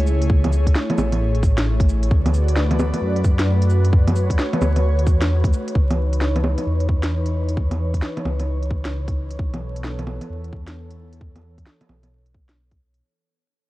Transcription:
Already playing: C#2 A3 E4 G#4 C#5
0.07 cabasa
0.22 closed hi-hat
0.30 kick
0.44 closed hi-hat, low bongo
0.53 cabasa
0.67 kick, closed hi-hat
0.75 snare
0.90 closed hi-hat, low bongo
0.98 A1, low bongo, cabasa
1.12 closed hi-hat, low bongo
1.35 closed hi-hat
1.43 kick, cabasa
1.58 snare, closed hi-hat
1.80 kick, closed hi-hat
1.89 cabasa
2.03 closed hi-hat
2.11 D2 F#4 B4 D5, kick
2.26 closed hi-hat, low bongo
2.34 cabasa
2.48 closed hi-hat
2.56 snare
2.71 closed hi-hat, low bongo
2.79 low bongo, cabasa
2.94 closed hi-hat, low bongo
3.02 F#2
3.16 closed hi-hat
3.24 kick, cabasa
3.39 snare, closed hi-hat
3.62 closed hi-hat
3.70 cabasa
3.85 closed hi-hat
3.92 C#5, kick
4.07 closed hi-hat, low bongo
4.16 cabasa
4.30 kick, closed hi-hat
4.39 snare
4.53 closed hi-hat, low bongo
4.61 D2, low bongo, cabasa
4.76 closed hi-hat, low bongo
4.99 closed hi-hat
5.07 E2, kick, cabasa
5.21 snare, closed hi-hat
5.44 kick, closed hi-hat
5.53 cabasa
5.68 closed hi-hat
5.75 C#2 E3 D#4 B4 C#5, kick
5.90 closed hi-hat, low bongo
6.13 closed hi-hat
6.21 snare
6.36 closed hi-hat, low bongo
6.44 low bongo
6.58 closed hi-hat, low bongo
6.67 E2
6.80 closed hi-hat
6.89 kick
7.03 snare, closed hi-hat
7.26 closed hi-hat
7.49 closed hi-hat
7.57 kick
7.71 closed hi-hat, low bongo
7.94 kick, closed hi-hat
8.02 snare
8.17 closed hi-hat, low bongo
8.25 C#2, low bongo
8.40 closed hi-hat, low bongo
8.63 closed hi-hat
8.71 kick
8.85 snare, closed hi-hat
9.08 kick, closed hi-hat
9.30 closed hi-hat
9.39 B1 E3 B3 A4, kick
9.54 closed hi-hat, low bongo
9.76 closed hi-hat
9.84 snare
9.99 closed hi-hat, low bongo
10.07 low bongo
10.21 closed hi-hat, low bongo
10.30 E2
10.44 closed hi-hat
10.53 kick
10.67 snare, closed hi-hat
10.90 closed hi-hat
11.13 closed hi-hat
11.21 kick
11.36 closed hi-hat, low bongo
11.58 kick, closed hi-hat
11.66 snare
11.81 closed hi-hat, low bongo
11.89 B1, low bongo
12.03 closed hi-hat, low bongo
12.26 closed hi-hat
12.34 kick
12.49 snare, closed hi-hat
12.71 kick, closed hi-hat
12.94 closed hi-hat

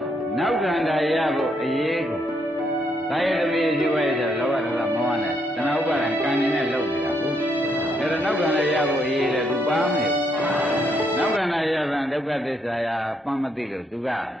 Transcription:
Already playing: D4 F#4 B4 D5
0.19 F#4 F#5
0.79 D4 E5
1.10 E4
1.39 A4
1.99 E4 D5
2.28 D4
2.59 E4 F#5
3.19 D4 E5
3.49 E4
3.80 F#4
4.39 E4 D5
4.47 C#5
4.52 D5
4.69 D4
4.98 E4 F#5
5.59 D4 E5
5.90 E4
6.20 G4
6.78 E4 D5
7.09 D4
7.39 E4 E5
7.99 D4 D5
8.29 F#4
8.59 B4
9.18 F#4 B4
9.50 D4
9.78 D4 F#5
10.38 D4 E5
10.69 E4
11.00 A4

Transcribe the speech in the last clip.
နောက်ကန္တာရဖို့အရေးကိုသာယသမီးရှိပါရဲ့ဆိုလောဘဒေါသမောဟနဲ့တဏှာဥပါဒံကံနေနဲ့လုံနေတာကိုအဲ့တော့နောက်ခန္ဓာရဖို့အရေးလဲသူပါမနေဘူးနောက်ခန္ဓာရပြန်ဒုက္ခသစ္စာရာပမ်းမသိလို့သူက